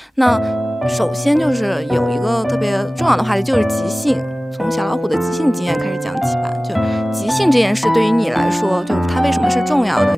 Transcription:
0.26 0.71 A2 soft
0.26 1.86 C4 soft
0.26 0.77 E5 medium
0.81 1.25 B2 soft
0.81 1.32 D5 medium
1.35 1.79 C3 soft
1.35 1.86 C5 medium
1.90 2.34 B2 soft
1.90 3.50 B3 soft
1.90 2.23 B4 medium
2.44 2.88 C3 soft
2.44 3.50 D5 medium
2.98 3.43 B2 soft
3.53 3.97 A2 medium
3.53 5.10 C4 soft
3.53 3.86 D5 medium
4.07 4.50 C3 soft
4.07 4.61 C5 medium
4.60 5.03 E3 soft
4.60 5.10 B4 medium
5.13 5.57 F3 medium
5.13 6.72 C4 soft
5.13 5.64 A4 medium
5.67 6.11 D3 soft
5.67 6.11 C5 medium
6.15 6.22 G5 medium
6.21 6.65 B2 soft
6.21 6.72 F5 medium
6.75 7.19 A2 medium
6.75 8.32 C4 soft
6.75 7.29 E5 medium
7.29 7.72 C3 medium
7.29 7.83 A5 medium
7.83 8.26 E3 medium
7.83 8.15 B5 medium
8.36 8.79 F3 medium
8.36 9.39 D4 soft
8.36 9.16 A5 medium
8.90 9.33 F2 medium
9.16 9.43 G5 medium
9.43 9.86 F#3 medium
9.43 9.93 C4 soft
9.43 9.70 F#5 medium
9.97 10.15 G2 medium
9.97 10.15 B3 soft
9.97 10.15 D5 medium

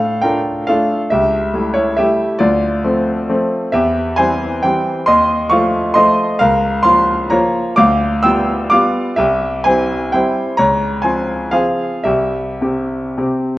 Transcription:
0.00 0.23 A2 medium
0.00 0.21 A4 medium
0.00 0.23 F5 medium
0.22 0.65 A3 soft
0.22 0.65 D4 soft
0.22 0.65 F4 soft
0.22 0.66 A#4 medium
0.22 0.68 G5 medium
0.67 1.08 A3 soft
0.67 1.08 D4 soft
0.67 1.08 F4 soft
0.67 1.08 A4 medium
0.67 1.11 F5 medium
1.10 1.52 C#2 medium
1.10 1.71 G4 medium
1.10 1.75 E5 medium
1.53 1.93 G3 soft
1.53 1.93 A3 soft
1.53 1.73 E4 soft
1.73 1.96 E4 medium
1.73 1.96 C#5 medium
1.96 2.37 G3 soft
1.96 2.37 A3 soft
1.96 2.37 E4 medium
1.96 2.37 G4 medium
1.96 2.40 E5 medium
2.39 2.82 D2 medium
2.39 3.47 F4 medium
2.39 3.50 D5 medium
2.84 3.25 F3 soft
2.84 3.25 A3 soft
2.84 3.26 C4 medium
3.29 3.69 F3 medium
3.29 3.69 A3 soft
3.29 3.69 C4 medium
3.72 4.17 E2 medium
3.72 4.15 G4 medium
3.72 4.18 E5 medium
4.17 4.60 E3 soft
4.17 4.60 G3 soft
4.17 4.61 C4 soft
4.17 4.61 C5 medium
4.17 4.63 G#5 medium
4.63 5.03 E3 medium
4.63 5.04 G3 medium
4.63 5.04 C4 medium
4.63 5.04 C5 medium
4.63 5.07 G5 medium
5.06 5.49 D#2 medium
5.06 5.47 D#5 medium
5.06 5.50 C6 loud
5.49 5.92 F3 medium
5.49 5.92 A3 medium
5.49 5.92 F4 medium
5.49 5.93 F5 medium
5.49 5.95 C#6 medium
5.94 6.37 F3 medium
5.94 6.37 A3 medium
5.94 6.38 F4 medium
5.94 6.38 D#5 medium
5.94 6.40 C6 loud
6.39 6.83 C#2 medium
6.39 6.81 A#4 medium
6.39 6.82 F5 medium
6.83 7.27 F3 soft
6.83 7.28 A#3 medium
6.83 7.28 F4 medium
6.83 7.28 F5 medium
6.83 7.31 C6 loud
7.30 7.74 F3 medium
7.30 7.74 A#3 medium
7.30 7.74 F4 medium
7.30 7.75 C#5 medium
7.30 7.77 A#5 medium
7.76 8.23 D2 medium
7.76 8.20 F5 medium
7.76 8.23 D6 loud
8.23 8.67 G3 medium
8.23 8.68 B3 medium
8.23 8.68 F4 medium
8.23 8.68 G5 medium
8.23 8.71 E6 medium
8.70 9.14 G3 medium
8.70 9.14 B3 medium
8.70 9.14 F4 medium
8.70 9.15 F5 medium
8.70 9.17 D6 medium
9.17 9.64 C2 medium
9.17 9.62 G4 medium
9.17 9.65 E5 medium
9.64 10.09 G3 soft
9.64 10.10 C4 soft
9.64 10.10 E4 soft
9.64 10.10 C5 medium
9.64 10.13 G#5 medium
10.12 10.55 G3 medium
10.12 10.55 C4 medium
10.12 10.55 E4 medium
10.12 10.55 C5 medium
10.12 10.58 G5 medium
10.57 11.02 C#2 medium
10.57 11.00 C#5 medium
10.57 11.03 A#5 medium
11.02 11.49 F3 soft
11.02 11.49 C4 soft
11.02 11.49 F4 soft
11.02 11.49 C5 medium
11.02 11.52 G#5 medium
11.52 12.02 F3 soft
11.52 12.02 C4 soft
11.52 12.02 F4 soft
11.52 12.02 G#4 medium
11.52 12.05 F5 medium
12.04 12.59 C2 medium
12.04 12.60 G4 medium
12.04 13.58 E5 medium
12.61 13.14 C3 soft
12.61 13.14 C4 soft
12.61 13.14 G4 soft
13.18 13.58 C3 soft
13.18 13.58 C4 soft
13.18 13.58 G4 medium

